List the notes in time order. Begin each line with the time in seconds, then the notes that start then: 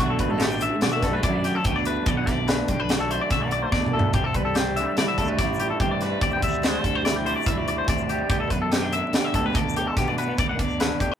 0.00 B1 B2 D3 A3 D4 F#4
0.10 A4
0.19 A1 A3 B4, kick, closed hi-hat
0.31 A4
0.40 B3 G4, snare, closed hi-hat
0.51 D4
0.61 D3 E5, closed hi-hat
0.81 B2 F#4 D5, snare, closed hi-hat
0.93 E5
1.02 B1 F#2 G3 A4, kick, snare, closed hi-hat
1.13 A3 B4
1.23 F#2 E4 D5, kick, closed hi-hat
1.35 F#4
1.44 G4, snare, closed hi-hat
1.55 A4
1.64 D2 B2 B3 G4, kick, closed hi-hat
1.76 D4 D5
1.85 A3 B4, closed hi-hat
2.06 B1 B2 B3 D5, kick, closed hi-hat
2.17 D4 F#5
2.27 B1 A3 D5, kick, snare, closed hi-hat
2.48 D4 B4, snare, closed hi-hat
2.68 B1 D3 G4, kick, closed hi-hat
2.80 B4
2.89 F#4 D5, snare, closed hi-hat
3.00 A4
3.10 F#2 A3 C5, closed hi-hat
3.21 D5
3.30 B1 F#4 E5, kick, snare, closed hi-hat
3.42 D5
3.51 D5, closed hi-hat
3.62 C5
3.72 E2 B2 D4 D5, kick, snare
3.86 mid tom
3.93 D2 A3 A4
3.99 floor tom
4.13 D2 C4 G4, kick, closed hi-hat
4.24 A4
4.34 C2 G3 B4, kick, closed hi-hat
4.45 A4
4.55 C4 G4, snare, closed hi-hat
4.76 D3 E5, closed hi-hat
4.97 D3 E4 D5, snare, closed hi-hat
5.08 E5
5.18 D2 A2 G3 A4, kick, closed hi-hat
5.28 B4
5.38 A1 E4 D5, kick, snare, closed hi-hat
5.59 G4, closed hi-hat
5.70 A4
5.80 D2 G2 C4 G4, kick, closed hi-hat
5.91 D5
6.01 G3 B4, snare, closed hi-hat
6.21 D2 C4 D5, kick, closed hi-hat
6.33 G5
6.42 D2 G3 E5, kick, closed hi-hat
6.63 C4 C5, snare, closed hi-hat
6.84 D2 D3 A4, kick, closed hi-hat
6.95 C5
7.05 E4 D5, snare, closed hi-hat
7.16 G4
7.25 A2 G3 C5, closed hi-hat
7.36 D5
7.46 D2 E4 E5, kick, closed hi-hat
7.57 D5
7.68 D5, closed hi-hat
7.78 C5
7.88 D2 C4 D5, kick, snare, closed hi-hat
8.09 G3 G4, closed hi-hat
8.29 D2 B3 G4, kick, closed hi-hat
8.40 D4 A4
8.50 F#2 B3 B4, kick, closed hi-hat
8.62 A4
8.71 B3 G4, snare, closed hi-hat
8.82 D4
8.92 D3 E5, closed hi-hat
9.13 D3 G4 D5, snare, closed hi-hat
9.24 E5
9.34 D2 B3 A4, kick, closed hi-hat
9.46 B4
9.55 D2 A4 D5, kick, closed hi-hat
9.76 G4, closed hi-hat
9.87 A4
9.96 D2 B2 B3 G4, kick, snare, closed hi-hat
10.08 D4 D5
10.18 B3 B4, closed hi-hat
10.38 D2 B3 D5, kick, closed hi-hat
10.49 D4 F#5
10.59 D2 B3 D5, kick, closed hi-hat
10.80 D4 B4, snare, closed hi-hat
11.00 D2 D3 G4, kick, closed hi-hat